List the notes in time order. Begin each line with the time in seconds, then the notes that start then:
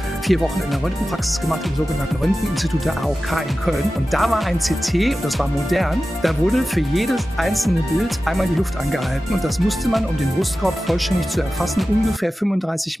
Already playing: A#3 D4 G4
0.03 G1 A#3 D4 G4 D5 G5, open hi-hat
0.15 shaker
0.26 G1, kick, shaker
0.38 A#3 D4 G4 D5 A#5, shaker
0.49 G1, open hi-hat
0.61 A#3 D4 G4 D5 F5, shaker
0.72 G1, kick, clap, shaker
0.84 A#3 D4 G4 D5 A#5, shaker
0.95 G1, open hi-hat
1.08 shaker
1.19 F1 F3 A3 C4 F4 C5 F5, kick, shaker
1.31 shaker
1.42 F1, open hi-hat
1.53 A3 C4 F4 C5 F5, shaker
1.65 F1, kick, clap, shaker
1.77 shaker
1.88 F1 A3 C4 F4 C5 F5, open hi-hat
2.00 shaker
2.11 F1, kick, shaker
2.22 A3 C4 F4 C5 A5, clap, shaker
2.34 F1, open hi-hat
2.46 A3 C4 F4 C5 D5, shaker
2.57 F2, kick, clap, shaker
2.69 A3 C4 F4 C5 A5, shaker
2.80 F1, open hi-hat
2.92 shaker
3.03 D2 D3 A3 D4 E4 F4 A4 D5 E5, kick, crash, shaker
3.15 clap, shaker
3.26 D2, open hi-hat
3.38 A3 E4 F4 D5 E5, shaker
3.49 D2, kick, clap, shaker
3.61 shaker
3.72 D2 A3 E4 F4 D5 E5, open hi-hat
3.84 shaker
3.96 D2, kick, shaker
4.07 A3 E4 F4 D5 G5, shaker
4.19 D2, open hi-hat
4.30 A3 E4 F4 D5 E5, shaker
4.42 D2, kick, clap, shaker
4.53 A3 E4 F4 D5 G5, shaker
4.65 D2, open hi-hat
4.77 shaker
4.88 A#1 A#3 D4 F4 F5, kick, shaker
5.00 shaker
5.11 A#1, open hi-hat
5.22 A#3 D4 F4 D5 F5, shaker
5.34 A#1, kick, clap, shaker
5.46 shaker
5.57 A#1 A#3 D4 F4 D5 F5, open hi-hat
5.69 shaker
5.80 A#1, kick, shaker
5.92 A#3 D4 F4 D5 A#5, clap, shaker
6.03 A#1, open hi-hat
6.15 A#3 D4 F4 D5 F5, shaker
6.26 A#1, kick, clap, shaker
6.38 A#3 D4 F4 D5 A#5, shaker
6.49 A#1, open hi-hat
6.61 shaker
6.73 G1 A#3 D4 G4 D5 G5, kick, shaker
6.84 clap, shaker
6.96 G1, open hi-hat
7.07 A#3 D4 G4 D5 G5, shaker
7.18 G1, kick, clap, shaker
7.31 shaker
7.42 G1 A#3 D4 G4 D5 G5, open hi-hat
7.54 shaker
7.65 G1, kick, shaker
7.76 A#3 D4 G4 D5 A#5, shaker
7.88 G1, open hi-hat
7.99 A#3 D4 G4 D5 F5, shaker
8.11 G1, kick, clap, shaker
8.23 A#3 D4 G4 D5 A#5, shaker
8.34 G1, open hi-hat
8.46 shaker
8.57 F1 F3 A3 C4 F4 C5 F5, kick, shaker
8.69 shaker
8.80 F1, open hi-hat
8.92 A3 C4 F4 C5 F5, shaker
9.03 F1, kick, clap, shaker
9.15 shaker
9.26 F1 A3 C4 F4 C5 F5, open hi-hat
9.38 shaker
9.49 F1, kick, shaker
9.61 A3 C4 F4 C5 A5, clap, shaker
9.72 F1, open hi-hat
9.84 A3 C4 F4 C5 G5, shaker
9.95 F1, kick, clap, shaker
10.07 A3 C4 F4 C5 G5, shaker
10.19 F2 A3 C4 F4 C5 G5, open hi-hat
10.31 shaker
10.42 D2 D3 A3 D4 E4 F4 A4 D5 E5, kick, shaker
10.53 clap, shaker
10.65 D2, open hi-hat
10.76 A3 E4 F4 D5 E5, shaker
10.88 D2, kick, clap, shaker
11.00 shaker
11.11 D2 A3 E4 F4 D5 E5, open hi-hat
11.23 shaker
11.34 D2, kick, shaker
11.46 A3 E4 F4 D5 G5, shaker
11.57 D2, open hi-hat
11.69 A3 E4 F4 D5 E5, shaker
11.80 D2, kick, clap, shaker
11.92 A3 E4 F4 D5 G5, shaker
12.03 D2, open hi-hat